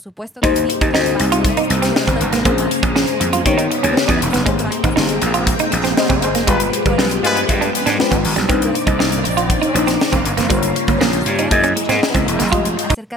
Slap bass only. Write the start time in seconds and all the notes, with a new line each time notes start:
0.44 D#2
0.81 D#2
0.94 D2
1.20 C2
1.70 C2
2.08 G1
2.21 G1
2.33 G#1
2.45 A#1
2.83 A#1
3.21 F2
3.46 D#3
3.84 D#2
4.09 E2
4.22 E1
4.34 F#1
4.47 G#1
4.84 G#1
4.97 G1
5.22 A#1
5.73 A#1
6.10 F1
6.23 G1
6.36 F1
6.48 G1
6.86 G1
6.98 B1
7.23 G2
7.49 G2
7.86 G#2
8.11 G#1
8.25 G#1
8.37 B1
8.49 C2
8.87 C2
8.99 C2
9.24 A#1
9.75 A#1
10.13 F1
10.26 G1
10.38 F1
10.50 G1
10.88 G1
11.01 A#1
11.26 G2
11.51 F#2
11.89 G#2
12.15 C#2
12.28 E1
12.41 F#1
12.53 F1
12.90 F1